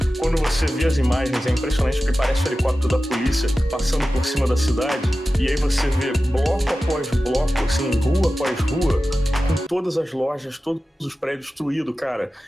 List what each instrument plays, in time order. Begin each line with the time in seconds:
0.01 analog synth bass D#1, string machine C#4 C#5, vibraphone F#4, kick, maracas
0.15 closed hi-hat, maracas
0.23 analog synth bass D#1, open hi-hat
0.37 closed hi-hat, maracas
0.46 clap, maracas
0.58 analog synth bass D#2, maracas
0.68 vibraphone D#4, open hi-hat
0.80 analog synth bass C#2, closed hi-hat, claves, maracas
0.90 maracas
1.03 vibraphone C#4, maracas
1.12 analog synth bass A#1, kick, open hi-hat
1.26 closed hi-hat, maracas
1.34 clap, snare, maracas
1.48 vibraphone D#4, kick, snare, closed hi-hat, maracas
1.57 open hi-hat, claves
1.70 analog synth bass F#1, closed hi-hat, maracas
1.79 vibraphone A4, kick, maracas
1.92 closed hi-hat, maracas
2.01 analog synth bass F#1, open hi-hat
2.14 closed hi-hat, maracas
2.23 clap, maracas
2.37 analog synth bass F#2, maracas
2.46 vibraphone F#4, open hi-hat
2.59 analog synth bass C#2, kick, closed hi-hat, claves, maracas
2.68 maracas
2.81 vibraphone D#4, maracas
2.90 kick, open hi-hat, claves
3.03 closed hi-hat, maracas
3.12 clap, snare, maracas
3.26 analog synth bass G#1, vibraphone E4, kick, snare, closed hi-hat, maracas
3.34 open hi-hat
3.48 closed hi-hat, maracas
3.57 analog synth bass D#1, vibraphone A#4, kick, maracas
3.70 closed hi-hat, maracas
3.79 analog synth bass D#1, open hi-hat
3.92 closed hi-hat, maracas
4.01 clap, maracas
4.15 analog synth bass D#2, maracas
4.23 vibraphone G#4, open hi-hat
4.36 analog synth bass C#2, closed hi-hat, claves, maracas
4.46 maracas
4.59 vibraphone D#4, maracas
4.68 analog synth bass A#1, kick, open hi-hat
4.81 closed hi-hat, maracas
4.90 clap, snare, maracas
5.04 vibraphone F#4, kick, snare, closed hi-hat, maracas
5.13 open hi-hat, claves
5.26 analog synth bass F#1, closed hi-hat, maracas
5.34 vibraphone A4, kick, maracas
5.48 open hi-hat, maracas
5.57 analog synth bass F#1, open hi-hat
5.70 closed hi-hat, maracas
5.79 clap, maracas
5.92 analog synth bass F#2, closed hi-hat, maracas
6.01 vibraphone F#4, open hi-hat
6.15 analog synth bass C#2, kick, closed hi-hat, claves, maracas
6.24 maracas
6.37 analog synth bass C#2, vibraphone G#4, maracas
6.46 kick, open hi-hat, claves
6.59 analog synth bass G#1, closed hi-hat, maracas
6.68 clap, snare, maracas
6.81 vibraphone A#4, kick, snare, closed hi-hat, maracas
6.90 open hi-hat
7.04 closed hi-hat, maracas
7.12 analog synth bass D#1, vibraphone F#4, kick, maracas
7.26 closed hi-hat, maracas
7.35 analog synth bass D#1, open hi-hat
7.48 closed hi-hat, maracas
7.57 clap, maracas
7.70 analog synth bass D#2, maracas
7.79 vibraphone D#4, open hi-hat
7.92 analog synth bass C#2, closed hi-hat, claves, maracas
8.02 maracas
8.15 vibraphone C#4, maracas
8.23 analog synth bass A#1, kick, open hi-hat
8.37 closed hi-hat, maracas
8.46 clap, snare, maracas
8.59 vibraphone D#4, kick, snare, closed hi-hat, maracas
8.68 open hi-hat, claves
8.81 analog synth bass F#1, closed hi-hat, maracas
8.90 vibraphone A4, kick, maracas
9.04 closed hi-hat, maracas
9.12 analog synth bass F#1, open hi-hat
9.26 closed hi-hat, maracas
9.35 clap, maracas
9.48 analog synth bass F#2, maracas
9.57 vibraphone F#4, open hi-hat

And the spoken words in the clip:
Quando você vê as imagens, é impressionante porque parece o helicóptero da polícia passando por cima da cidade, e aí você vê bloco após bloco, assim, rua após rua, com todas as lojas, todos os prédios destruídos, cara.